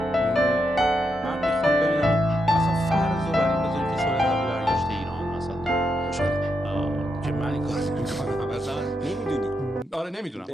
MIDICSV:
0, 0, Header, 1, 2, 480
1, 0, Start_track
1, 0, Tempo, 853485
1, 1168, Time_signature, 9, 3, 24, 8
1, 2127, Tempo, 906344
1, 2607, Tempo, 1000000
1, 3087, Tempo, 1039861
1, 4047, Tempo, 1000000
1, 5032, End_track
2, 0, Start_track
2, 0, Title_t, "Grand piano"
2, 0, Program_c, 0, 0
2, 0, Control_c, 0, 64, 127
2, 0, Note_on_c, 0, 30, 49
2, 0, Note_on_c, 0, 42, 43
2, 0, Note_on_c, 0, 50, 42
2, 0, Note_on_c, 0, 60, 50
2, 0, Note_on_c, 0, 69, 44
2, 0, Note_on_c, 0, 74, 69
2, 0, Note_on_c, 0, 76, 74
2, 0, Note_on_c, 0, 78, 79
2, 78, Note_off_c, 0, 78, 0
2, 79, Note_off_c, 0, 76, 0
2, 79, Note_on_c, 0, 76, 73
2, 110, Note_off_c, 0, 60, 0
2, 200, Note_off_c, 0, 74, 0
2, 200, Note_on_c, 0, 74, 76
2, 204, Note_off_c, 0, 76, 0
2, 214, Note_on_c, 0, 60, 47
2, 352, Note_off_c, 0, 69, 0
2, 435, Note_on_c, 0, 78, 87
2, 445, Note_off_c, 0, 74, 0
2, 451, Note_on_c, 0, 69, 53
2, 597, Note_off_c, 0, 60, 0
2, 692, Note_on_c, 0, 60, 46
2, 803, Note_off_c, 0, 78, 0
2, 804, Note_on_c, 0, 76, 71
2, 835, Note_off_c, 0, 69, 0
2, 920, Note_on_c, 0, 74, 77
2, 926, Note_off_c, 0, 76, 0
2, 932, Note_off_c, 0, 50, 0
2, 932, Note_on_c, 0, 50, 44
2, 1073, Note_off_c, 0, 60, 0
2, 1138, Note_on_c, 0, 33, 53
2, 1142, Note_on_c, 0, 76, 73
2, 1154, Note_off_c, 0, 30, 0
2, 1163, Note_off_c, 0, 74, 0
2, 1169, Note_off_c, 0, 50, 0
2, 1176, Control_c, 0, 64, 0
2, 1180, Note_off_c, 0, 42, 0
2, 1278, Control_c, 0, 64, 127
2, 1394, Note_on_c, 0, 81, 91
2, 1396, Note_off_c, 0, 76, 0
2, 1413, Note_on_c, 0, 40, 47
2, 1639, Note_on_c, 0, 79, 69
2, 1643, Note_off_c, 0, 81, 0
2, 1653, Note_on_c, 0, 55, 42
2, 1796, Note_off_c, 0, 40, 0
2, 1877, Note_on_c, 0, 76, 82
2, 1883, Note_off_c, 0, 79, 0
2, 1888, Note_on_c, 0, 60, 45
2, 2032, Note_off_c, 0, 55, 0
2, 2131, Note_on_c, 0, 69, 43
2, 2233, Note_on_c, 0, 77, 69
2, 2235, Note_off_c, 0, 76, 0
2, 2264, Note_off_c, 0, 60, 0
2, 2346, Note_on_c, 0, 79, 79
2, 2355, Note_off_c, 0, 77, 0
2, 2362, Note_on_c, 0, 60, 41
2, 2508, Note_off_c, 0, 69, 0
2, 2571, Note_off_c, 0, 33, 0
2, 2597, Note_on_c, 0, 81, 78
2, 2600, Note_off_c, 0, 79, 0
2, 2608, Note_off_c, 0, 60, 0
2, 2610, Note_on_c, 0, 29, 52
2, 2615, Control_c, 0, 64, 0
2, 2702, Control_c, 0, 64, 127
2, 2851, Note_on_c, 0, 53, 37
2, 3074, Note_on_c, 0, 77, 71
2, 3082, Note_off_c, 0, 81, 0
2, 3086, Note_on_c, 0, 60, 36
2, 3089, Note_on_c, 0, 69, 39
2, 3235, Note_off_c, 0, 53, 0
2, 3309, Note_off_c, 0, 60, 0
2, 3311, Note_off_c, 0, 29, 0
2, 3311, Note_off_c, 0, 69, 0
2, 3315, Note_on_c, 0, 31, 42
2, 3318, Note_on_c, 0, 74, 59
2, 3322, Note_off_c, 0, 77, 0
2, 3338, Control_c, 0, 64, 0
2, 3416, Control_c, 0, 64, 127
2, 3571, Note_on_c, 0, 38, 37
2, 3806, Note_on_c, 0, 50, 37
2, 3951, Note_off_c, 0, 38, 0
2, 4038, Note_on_c, 0, 59, 38
2, 4191, Note_off_c, 0, 50, 0
2, 4288, Note_on_c, 0, 67, 40
2, 4428, Note_off_c, 0, 59, 0
2, 4525, Note_on_c, 0, 59, 38
2, 4667, Note_off_c, 0, 67, 0
2, 4764, Note_on_c, 0, 67, 42
2, 4905, Note_off_c, 0, 59, 0
2, 5001, Note_on_c, 0, 59, 40
2, 5032, Note_off_c, 0, 31, 0
2, 5032, Note_off_c, 0, 59, 0
2, 5032, Note_off_c, 0, 67, 0
2, 5032, Note_off_c, 0, 74, 0
2, 5032, End_track
0, 0, End_of_file